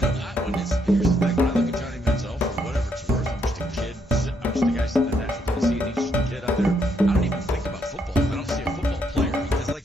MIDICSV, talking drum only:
0, 0, Header, 1, 2, 480
1, 0, Start_track
1, 0, Tempo, 338792
1, 33, Time_signature, 12, 3, 24, 8
1, 13787, End_track
2, 0, Start_track
2, 0, Title_t, "Talking drum"
2, 0, Program_c, 0, 116
2, 665, Note_on_c, 0, 55, 55
2, 775, Note_on_c, 0, 53, 72
2, 796, Note_off_c, 0, 55, 0
2, 1249, Note_on_c, 0, 55, 79
2, 1271, Note_off_c, 0, 53, 0
2, 1417, Note_off_c, 0, 55, 0
2, 1417, Note_on_c, 0, 55, 59
2, 1483, Note_on_c, 0, 53, 77
2, 1504, Note_off_c, 0, 55, 0
2, 1707, Note_off_c, 0, 53, 0
2, 1715, Note_on_c, 0, 53, 73
2, 1944, Note_off_c, 0, 53, 0
2, 1954, Note_on_c, 0, 60, 95
2, 2198, Note_on_c, 0, 58, 84
2, 2219, Note_off_c, 0, 60, 0
2, 2745, Note_off_c, 0, 58, 0
2, 6452, Note_on_c, 0, 60, 62
2, 6543, Note_on_c, 0, 58, 76
2, 6564, Note_off_c, 0, 60, 0
2, 7020, Note_on_c, 0, 60, 100
2, 7042, Note_off_c, 0, 58, 0
2, 7261, Note_off_c, 0, 60, 0
2, 7887, Note_on_c, 0, 60, 57
2, 7969, Note_on_c, 0, 58, 79
2, 7991, Note_off_c, 0, 60, 0
2, 8449, Note_off_c, 0, 58, 0
2, 8457, Note_on_c, 0, 60, 91
2, 8566, Note_off_c, 0, 60, 0
2, 9324, Note_on_c, 0, 55, 67
2, 9445, Note_on_c, 0, 53, 82
2, 9466, Note_off_c, 0, 55, 0
2, 9918, Note_on_c, 0, 55, 93
2, 9940, Note_off_c, 0, 53, 0
2, 10142, Note_off_c, 0, 55, 0
2, 10151, Note_on_c, 0, 53, 77
2, 11042, Note_off_c, 0, 53, 0
2, 13787, End_track
0, 0, End_of_file